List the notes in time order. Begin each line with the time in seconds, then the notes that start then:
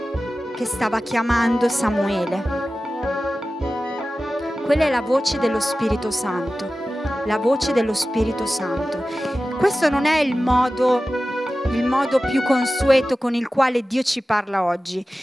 Already playing: C#4 E4 G#4 C#5 C#6
0.00 C#5
0.14 B2 F#3 D4 F#4 A4 B4 B5, bodhran
0.26 D4 F#4 A4 B4
0.37 C#5, bodhran
0.42 B4 B5
0.46 D4 F#4 A4
0.53 D4 F#4 A4 B4, bodhran
0.63 A4 B4 B5
0.72 B2 F#3 D4 F#4 A4 B4, bodhran
0.82 D4 F#4 A4 B4
0.93 bodhran
1.02 D4 F#4 A4 B4
1.11 D4 F#4 A4 B4, bodhran
1.29 B3 D4 F#4 B4 B5, bodhran
1.40 D4 F#4 B4
1.52 bodhran
1.59 D4 F#4 B4
1.68 B3 C#4 D4 F#4 B4, bodhran
1.87 B3 D4 F#4 B4 E5, bodhran
1.92 D5
1.98 D4 F#4 B4
2.09 E4 E5, bodhran
2.18 D4 F#4 B4
2.27 B3 D4 F#4 B4 E5, bodhran
2.32 D5
2.45 F#3 C#4 E4 A4 C#5, bodhran
2.55 E4 A4 C#5
2.66 A3 B5, bodhran
2.71 C#5 A5
2.76 E4 A4
2.83 B3 C#4 E4 A4 C#5, bodhran
3.02 F#3 C#4 E4 A4 C#5, bodhran
3.13 E4 A4 C#5
3.24 bodhran
3.34 E4 A4 C#5
3.42 A3 C#4 E4 A4 C#5 A5, bodhran
3.60 B3 C#4 E4 G#4 C#5 B5, bodhran
3.71 E4 G#4 C#5
3.82 B5
3.90 E4 G#4 C#5
3.99 C#4 E4 G#4 C#5 E5, bodhran
4.03 C#5
4.17 C#4 D4 E4 G#4 C#5 E5, bodhran
4.22 D5
4.28 E4 G#4 C#5
4.40 E4, bodhran
4.47 E4 G#4 C#5
4.56 C#4 D4 E4 G#4 C#5, bodhran
4.74 F#3 C#4 E4 A4 C#5, bodhran
4.85 E4 A4 C#5
4.96 B3 B5, bodhran
5.04 E4 A4 C#5
5.13 A3 C#4 E4 A4 C#5 A5, bodhran
5.31 F#3 C#4 E4 A4 C#5, bodhran
5.43 E4 A4 C#5
5.53 bodhran
5.62 E4 A4 C#5
5.71 C#4 E4 A4 C#5, bodhran
5.90 B3 D4 F#4 B4 B5, bodhran
6.00 D4 F#4 B4
6.10 B3 B5, bodhran
6.19 D4 F#4 B4
6.28 B3 C#4 D4 F#4 B4 C#5, bodhran
6.46 B3 D4 F#4 B4 D5, bodhran
6.57 D4 F#4 B4
6.68 E4 E5, bodhran
6.77 D4 F#4 B4
6.87 B3 D4 F#4 B4 D5
7.04 F#3 C#4 E4 A4 C#5, bodhran
7.14 E4 A4 C#5
7.25 A3 A5 B5, bodhran
7.33 E4 A4 C#5
7.42 B3 C#4 E4 A4 C#5, bodhran
7.61 F#3 C#4 E4 A4 C#5, bodhran
7.72 E4 A4 C#5
7.84 B3, bodhran
7.91 E4 A4 C#5
7.99 C#4 E4 A4 C#5 A5, bodhran
8.05 A3
8.18 B3 C#4 E4 G#4 C#5 B5, bodhran
8.29 E4 G#4 C#5
8.41 bodhran
8.48 E4 G#4 C#5
8.58 C#4 E4 G#4 C#5, bodhran
8.75 C#4 D4 E4 G#4 C#5 E5, bodhran
8.82 D5
8.87 E4 G#4 C#5
8.98 E4 E5, bodhran
9.06 E4 G#4 C#5
9.15 C#4 E4 G#4 C#5, bodhran
9.32 B2 F#3 A3 B3 D4 B5, bodhran
9.43 A3 B3 D4
9.52 C#6, bodhran
9.57 B5
9.63 A3 B3 D4
9.69 F#3 B3 A5
9.74 A3 D4 B5, bodhran
9.90 B2 F#3 A3 B3 D4, bodhran
10.01 A3 B3 D4
10.14 bodhran
10.21 A3 B3 D4
10.30 F#3 A3 B3 D4, bodhran
10.44 C#6
10.49 B3 D4 F#4 B4 B5, bodhran
10.71 D4 F#4 B4, bodhran
10.88 B3 D4 F#4 B4 D5 D6, bodhran
11.07 B3 D4 F#4 B4 B5, bodhran
11.11 B4
11.29 B3 D4 F#4 B4
11.46 D4 F#4 B4 C#5 C#6, bodhran
11.65 B3 D4 F#4 B4 D5 D6, bodhran
11.84 D4 F#4 B4, bodhran
12.03 B3 D4 F#4 B4 E5, bodhran
12.23 B3 D4 F#4 B4 F#5 F#6, bodhran
12.43 B3 D4 F#4 B4
12.61 D4 F#4 B4, bodhran
12.80 A2 A3 C#4 E4 A4 C#5 C#6, bodhran
13.00 C#4 E4 A4 C#5 E6, bodhran
13.08 C#6